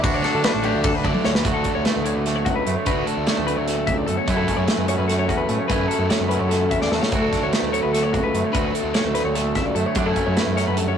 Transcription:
Already playing: clean electric guitar A3
0.02 clean electric guitar D2 F#4 B4, picked electric bass D2, trumpet D4, kick, ride
0.14 clean electric guitar C#5
0.23 overdriven electric guitar D3 F#3 A3 D4, clean electric guitar D4 A4, snare, ride
0.35 picked electric bass D3
0.43 clean electric guitar A3 B4, snare, ride
0.54 picked electric bass A1, clean electric guitar A4
0.62 clean electric guitar D3 G4, overdriven electric guitar D3 F#3 A3 D4, ride
0.74 picked electric bass D2
0.84 clean electric guitar D4 A4, kick, ride
0.95 clean electric guitar B4
1.04 clean electric guitar A2 D5, picked electric bass D3, overdriven electric guitar D3 F#3 A3 D4, kick, ride
1.14 high tom
1.25 picked electric bass D2, clean electric guitar A3 C#5, snare
1.35 clean electric guitar B4, snare
1.43 picked electric bass D2, clean electric guitar D2 F#4, overdriven electric guitar D3 F#3 A3 D4, kick, closed hi-hat
1.54 clean electric guitar A4
1.64 kick, closed hi-hat
1.75 picked electric bass D2, clean electric guitar C#5
1.85 clean electric guitar A3 B4, snare, closed hi-hat
1.96 picked electric bass D2
2.05 clean electric guitar D3 C#5, closed hi-hat
2.15 picked electric bass D2, clean electric guitar B4
2.26 clean electric guitar A3 A4, snare, closed hi-hat
2.36 clean electric guitar C#5
2.45 picked electric bass C#2, clean electric guitar F#4, kick, closed hi-hat
2.56 clean electric guitar B4
2.66 picked electric bass F#2, clean electric guitar A2 A3, closed hi-hat
2.75 clean electric guitar C#5
2.85 clean electric guitar D2 F#4 B4, picked electric bass D2, overdriven electric guitar D3 F#3 A3, kick, closed hi-hat
2.90 overdriven electric guitar D4
3.07 clean electric guitar A4, closed hi-hat
3.17 picked electric bass D2
3.27 clean electric guitar A3 C#5, snare, closed hi-hat
3.37 picked electric bass D2, clean electric guitar A4
3.47 clean electric guitar D3 B4, closed hi-hat
3.57 picked electric bass D2, clean electric guitar C#5
3.66 clean electric guitar A4, snare, closed hi-hat
3.87 picked electric bass C#2, clean electric guitar D2 E5, kick, closed hi-hat
3.97 clean electric guitar D5
4.06 clean electric guitar E2 A4, picked electric bass F#2, closed hi-hat
4.17 clean electric guitar C#5
4.26 overdriven electric guitar F#2 C#3 F#3 A3 C#4, picked electric bass F#2, clean electric guitar F#2, kick, closed hi-hat
4.30 clean electric guitar E4
4.37 clean electric guitar A4
4.48 clean electric guitar C#4, kick, closed hi-hat
4.57 picked electric bass F#2, clean electric guitar C#5
4.67 clean electric guitar A3 B4, snare, closed hi-hat
4.78 picked electric bass F#2
4.88 clean electric guitar F#3 C#4 C#5, closed hi-hat
4.98 picked electric bass F#2, clean electric guitar B4
5.08 clean electric guitar A3 A4, snare, closed hi-hat
5.19 clean electric guitar C#5
5.28 picked electric bass E2, clean electric guitar C#4 F#4, kick, closed hi-hat
5.37 clean electric guitar B4
5.49 picked electric bass A2, clean electric guitar C#3 A3, closed hi-hat
5.59 clean electric guitar C#5
5.68 overdriven electric guitar F#2 C#3 F#3 A3, picked electric bass F#2, clean electric guitar F#2 B4, kick, closed hi-hat
5.72 overdriven electric guitar C#4, clean electric guitar E4
5.88 clean electric guitar C#4 A4, closed hi-hat
5.99 picked electric bass F#2
6.10 clean electric guitar A3 C#5, snare, closed hi-hat
6.19 picked electric bass F#2, clean electric guitar A4
6.29 clean electric guitar F#3 C#4 B4, closed hi-hat
6.39 picked electric bass F#2, clean electric guitar C#5
6.49 clean electric guitar A3 A4, snare, closed hi-hat
6.71 picked electric bass E2, clean electric guitar C#4 E5, kick, closed hi-hat
6.82 clean electric guitar D5, snare
6.91 picked electric bass E2, clean electric guitar C#3 A3 A4, snare
7.02 clean electric guitar C#5, snare
7.12 picked electric bass D2, clean electric guitar D2 F#4, overdriven electric guitar D3 F#3 A3 D4, kick, closed hi-hat
7.22 clean electric guitar A4
7.33 kick, snare, closed hi-hat
7.42 picked electric bass D2, clean electric guitar C#5
7.53 clean electric guitar A3 B4, snare, closed hi-hat
7.62 picked electric bass D2
7.72 clean electric guitar D3 C#5, closed hi-hat
7.83 picked electric bass D2, clean electric guitar B4
7.93 clean electric guitar A3 A4, snare, closed hi-hat
8.03 clean electric guitar C#5
8.13 picked electric bass C#2, clean electric guitar F#4, kick, closed hi-hat
8.23 clean electric guitar B4
8.34 picked electric bass F#2, clean electric guitar A2 A3, closed hi-hat
8.44 clean electric guitar C#5
8.52 clean electric guitar D2 F#4 B4, picked electric bass D2, overdriven electric guitar D3 F#3 A3, kick, closed hi-hat
8.57 overdriven electric guitar D4
8.74 clean electric guitar A4, closed hi-hat
8.83 picked electric bass D2
8.94 clean electric guitar A3 C#5, snare, closed hi-hat
9.04 picked electric bass D2, clean electric guitar A4
9.14 clean electric guitar D3 B4, snare, closed hi-hat
9.24 picked electric bass D2, clean electric guitar C#5
9.35 clean electric guitar A3 A4, snare, closed hi-hat
9.55 picked electric bass C#2, clean electric guitar E5, kick, snare, closed hi-hat
9.66 clean electric guitar D5
9.75 picked electric bass F#2, clean electric guitar A2 A3 A4, closed hi-hat
9.86 clean electric guitar C#5
9.95 overdriven electric guitar F#2 C#3 F#3 A3 C#4, clean electric guitar F#2 D4, picked electric bass F#2, kick, closed hi-hat
10.06 clean electric guitar E4 A4
10.16 clean electric guitar C#4, kick, closed hi-hat
10.26 picked electric bass F#2, clean electric guitar C#5
10.37 clean electric guitar A3 B4, snare, closed hi-hat
10.47 picked electric bass F#2
10.56 clean electric guitar F#3 C#4 C#5, snare, closed hi-hat
10.67 picked electric bass F#2, clean electric guitar B4
10.76 clean electric guitar G2 A4, closed hi-hat
10.88 clean electric guitar C#5

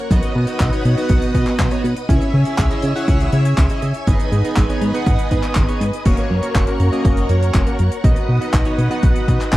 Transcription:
0.10 analog synth bass B1, analog polysynth B3 D#4 F#4 D#5, string machine B4 D#5 F#5 D#6, kick, closed hi-hat
0.23 closed hi-hat
0.35 analog synth bass B2
0.47 analog polysynth B3 D#4 F#4 D#5, closed hi-hat
0.60 analog synth bass B1, kick, clap, closed hi-hat
0.73 analog polysynth B3 D#4 F#4 C#5, closed hi-hat
0.85 analog synth bass B2, closed hi-hat
0.97 analog polysynth B3 D#4 F#4 F#5, closed hi-hat
1.09 analog synth bass B1, kick, closed hi-hat
1.22 closed hi-hat
1.34 analog synth bass B2, analog polysynth B3 D#4 F#4 D#5, kick, closed hi-hat
1.46 clap, closed hi-hat
1.59 analog synth bass B1, kick, clap, closed hi-hat
1.71 analog polysynth B3 D#4 F#4 C#5, closed hi-hat
1.84 analog synth bass B2, closed hi-hat
1.96 closed hi-hat
2.09 analog synth bass C#2, analog polysynth C#4 E4 G#4 E5, string machine C#5 E5 G#5 E6, kick, closed hi-hat
2.21 closed hi-hat
2.34 analog synth bass C#3
2.45 analog polysynth C#4 E4 G#4 E5, closed hi-hat
2.58 analog synth bass C#2, kick, clap, closed hi-hat
2.71 analog polysynth C#4 E4 G#4 D#5, closed hi-hat
2.82 analog synth bass C#3, closed hi-hat
2.96 analog polysynth C#4 E4 G#4 F#5, closed hi-hat
3.08 analog synth bass C#2, kick, closed hi-hat
3.20 closed hi-hat
3.32 analog synth bass C#3, analog polysynth C#4 E4 G#4 E5, closed hi-hat
3.45 closed hi-hat
3.57 analog synth bass C#2, kick, clap, closed hi-hat
3.70 analog polysynth C#4 E4 G#4 D#5, closed hi-hat
3.82 analog synth bass C#3, closed hi-hat
3.94 closed hi-hat
4.07 analog synth bass G#1, analog polysynth B3 D#4 G#4 D#5, string machine B4 D#5 D#6, kick, closed hi-hat
4.20 closed hi-hat
4.32 analog synth bass G#2, closed hi-hat
4.45 analog polysynth B3 D#4 G#4 D#5, closed hi-hat
4.56 analog synth bass G#1, kick, clap, closed hi-hat
4.69 analog polysynth B3 D#4 G#4 C#5, closed hi-hat
4.82 analog synth bass G#2, closed hi-hat
4.94 analog polysynth B3 D#4 G#4 F#5, closed hi-hat
5.06 analog synth bass G#1, kick, closed hi-hat
5.19 closed hi-hat
5.31 analog synth bass G#2, analog polysynth B3 D#4 G#4 D#5, kick, closed hi-hat
5.43 clap, closed hi-hat
5.55 analog synth bass G#1, kick, clap, closed hi-hat
5.68 analog polysynth B3 D#4 G#4 C#5, closed hi-hat
5.81 analog synth bass G#2, closed hi-hat
5.93 closed hi-hat
6.05 analog synth bass F#1, analog polysynth A#3 C#4 F#4 C#5, string machine A#4 C#5 F#5 C#6, kick, closed hi-hat, crash
6.17 closed hi-hat
6.30 analog synth bass F#2
6.43 analog polysynth A#3 C#4 F#4 C#5, closed hi-hat
6.55 analog synth bass F#1, kick, clap, closed hi-hat
6.67 analog polysynth A#3 C#4 F#4 A#4, closed hi-hat
6.80 analog synth bass F#2, closed hi-hat
6.92 analog polysynth A#3 C#4 F#4 D#5, closed hi-hat
7.05 analog synth bass F#1, kick, closed hi-hat
7.17 closed hi-hat
7.29 analog synth bass F#2, analog polysynth A#3 C#4 F#4 C#5, closed hi-hat
7.43 closed hi-hat
7.54 analog synth bass F#1, kick, clap, closed hi-hat
7.67 analog polysynth A#3 C#4 F#4 A#4, closed hi-hat
7.79 analog synth bass F#2, closed hi-hat
7.92 closed hi-hat
8.04 analog synth bass B1, analog polysynth B3 D#4 F#4 D#5, string machine B4 D#5 D#6, kick, closed hi-hat
8.16 closed hi-hat
8.29 analog synth bass B2
8.41 analog polysynth B3 D#4 F#4 D#5, closed hi-hat
8.54 analog synth bass B1, kick, clap, closed hi-hat
8.65 analog polysynth B3 D#4 F#4 C#5, closed hi-hat
8.78 analog synth bass B2, closed hi-hat
8.91 analog polysynth B3 D#4 F#4 F#5, closed hi-hat
9.03 analog synth bass B1, kick, closed hi-hat
9.16 closed hi-hat
9.28 analog synth bass B2, analog polysynth B3 D#4 F#4 D#5, kick, closed hi-hat
9.41 clap, closed hi-hat
9.52 analog synth bass B1, kick, clap, closed hi-hat

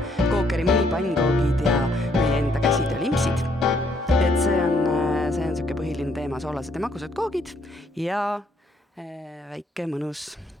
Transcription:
0.18 upright bass A#1, steel-string acoustic guitar D3 F3 A#3 D4 A4
0.66 upright bass D2, steel-string acoustic guitar D3 F3 A#3 D4 A4
1.16 upright bass C2, steel-string acoustic guitar D3 F3 A#3 D4 A4
1.65 upright bass A#1, steel-string acoustic guitar D3 F3 A#3 D4 A4
2.14 upright bass A1, steel-string acoustic guitar C#3 E3 A3 C#4 G4
2.63 steel-string acoustic guitar C#3 E3 A3 C#4 G4
3.12 upright bass E1, steel-string acoustic guitar C#3 E3 A3 C#4 G4
3.62 steel-string acoustic guitar C#3 E3 A3 C#4 G4
4.09 upright bass D2, steel-string acoustic guitar D3 F3 C4 D4
4.13 steel-string acoustic guitar A4

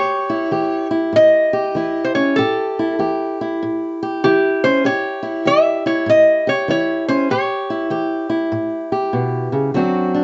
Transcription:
Already playing: steel-string acoustic guitar A2 G4, resonator guitar played with a steel bar C#5
0.30 steel-string acoustic guitar E4
0.51 steel-string acoustic guitar E3 G4
0.91 steel-string acoustic guitar E4
1.13 steel-string acoustic guitar A2, resonator guitar played with a steel bar D#5
1.53 steel-string acoustic guitar G4
1.75 steel-string acoustic guitar E3 E4
2.04 resonator guitar played with a steel bar C5
2.15 steel-string acoustic guitar C#4, resonator guitar played with a steel bar C#5
2.36 steel-string acoustic guitar A2 G4, resonator guitar played with a steel bar A4
2.79 steel-string acoustic guitar E4
2.99 steel-string acoustic guitar E3 G4
3.41 steel-string acoustic guitar E4
3.62 steel-string acoustic guitar A2
4.03 steel-string acoustic guitar G4
4.24 steel-string acoustic guitar E3 E4, resonator guitar played with a steel bar G4
4.64 steel-string acoustic guitar C#4, resonator guitar played with a steel bar C5
4.84 steel-string acoustic guitar A2 G4, resonator guitar played with a steel bar C#5
5.23 steel-string acoustic guitar E4
5.45 steel-string acoustic guitar E3 G4, resonator guitar played with a steel bar E5
5.86 steel-string acoustic guitar E4, resonator guitar played with a steel bar C#5
6.06 steel-string acoustic guitar A2, resonator guitar played with a steel bar D#5
6.47 steel-string acoustic guitar G4, resonator guitar played with a steel bar C#5
6.68 steel-string acoustic guitar E3 E4, resonator guitar played with a steel bar C#5
7.08 steel-string acoustic guitar C#4, resonator guitar played with a steel bar C5
7.30 steel-string acoustic guitar A2 G4, resonator guitar played with a steel bar C#5
7.70 steel-string acoustic guitar E4
7.90 steel-string acoustic guitar E3 G4
8.30 steel-string acoustic guitar E4
8.52 steel-string acoustic guitar A2
8.92 steel-string acoustic guitar G4
9.13 steel-string acoustic guitar B2
9.52 steel-string acoustic guitar C#3
9.74 steel-string acoustic guitar D3 F#3 C4 D4 F#4
10.14 steel-string acoustic guitar D4

